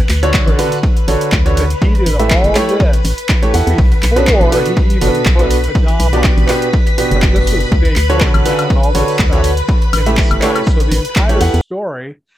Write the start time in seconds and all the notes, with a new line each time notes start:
Already playing: B4 B5
0.09 D2, clap, open hi-hat, ride
0.23 D3 D4 F#4 A4 C#5, snare, closed hi-hat
0.34 kick, snare, clap, ride
0.47 A1, closed hi-hat
0.59 D3 D4 F#4 A4 B4, open hi-hat, ride
0.72 closed hi-hat, ride
0.83 kick, ride
0.97 closed hi-hat
1.08 A1 D3 D4 F#4 A4 C#5, open hi-hat, ride
1.21 closed hi-hat
1.32 D2, kick, snare, clap, ride
1.46 D3 D4 F#4 A4 C#5, snare, closed hi-hat
1.57 open hi-hat, ride
1.70 closed hi-hat
1.82 kick, ride
1.95 closed hi-hat, ride
2.06 A1, open hi-hat, ride
2.19 A3 E4 G4 A4 E5, snare, closed hi-hat
2.30 kick, snare, clap, ride
2.44 G1, closed hi-hat
2.55 A3 E4 G4 A4 C#5, clap, open hi-hat, ride
2.69 closed hi-hat
2.80 kick, ride
2.93 closed hi-hat, ride
3.05 A1, open hi-hat, ride
3.18 closed hi-hat
3.29 kick, snare, clap, ride
3.42 A3 E4 G4 A4 C#5, closed hi-hat, ride
3.54 E2 E4 G4 A4 F#5, open hi-hat
3.67 E2, closed hi-hat
3.78 B1, kick, ride
3.92 closed hi-hat, ride
4.03 B1, clap, open hi-hat, ride
4.16 B2 D4 F#4 A4 B4, snare, closed hi-hat
4.27 kick, snare, clap, ride
4.41 A1, closed hi-hat
4.52 B2 D4 F#4 A4 B4, open hi-hat, ride
4.65 closed hi-hat, ride
4.77 kick, ride
4.90 closed hi-hat
5.01 F#1 B2 D4 F#4 A4 B4, open hi-hat, ride
5.15 closed hi-hat
5.25 B1, kick, snare, clap, ride
5.39 B2 D4 F#4 A4 B4, snare, closed hi-hat
5.50 open hi-hat, ride
5.64 closed hi-hat
5.75 kick, ride
5.88 closed hi-hat, ride
6.00 B1, open hi-hat, ride
6.13 B2 D4 F#4 G4 D5, snare, closed hi-hat
6.24 kick, snare, clap, ride
6.37 A1, closed hi-hat
6.49 B2 D4 F#4 G4 B4, clap, open hi-hat, ride
6.62 closed hi-hat
6.73 kick, ride
6.87 closed hi-hat, ride
6.98 B2 D4 F#4 G4 B4, open hi-hat, ride
7.11 F#1, closed hi-hat
7.22 kick, snare, clap, ride
7.36 closed hi-hat, ride
7.47 open hi-hat
7.60 closed hi-hat
7.72 D2, kick, ride
7.85 closed hi-hat, ride
7.96 D2, clap, open hi-hat, ride
8.10 D3 D4 F#4 A4 C#5, snare, closed hi-hat
8.21 kick, snare, clap, ride
8.34 A1, closed hi-hat, high woodblock
8.46 D3 D4 F#4 A4 B4, open hi-hat, ride
8.59 closed hi-hat, ride, high woodblock
8.70 kick, ride
8.83 closed hi-hat
8.95 A1 D3 D4 F#4 A4 C#5, open hi-hat, ride
9.08 closed hi-hat
9.19 D2, kick, snare, clap, ride
9.33 D3 D4 F#4 A4 C#5, snare, closed hi-hat
9.44 open hi-hat, ride
9.57 closed hi-hat
9.69 kick, ride
9.82 closed hi-hat, ride
9.93 A1, open hi-hat, ride, high woodblock
10.06 A3 E4 G4 A4 E5, snare, closed hi-hat
10.17 kick, snare, clap, ride
10.31 G1, closed hi-hat, high woodblock
10.42 A3 E4 G4 A4 C#5, clap, open hi-hat, ride
10.56 closed hi-hat, high woodblock
10.67 kick, ride
10.80 closed hi-hat, ride
10.91 A1, open hi-hat, ride
11.05 closed hi-hat
11.16 kick, snare, clap, ride
11.29 A3 E4 G4 A4 C#5, closed hi-hat, ride
11.41 E2 E4 G4 A4 F#5, open hi-hat
11.54 E2, closed hi-hat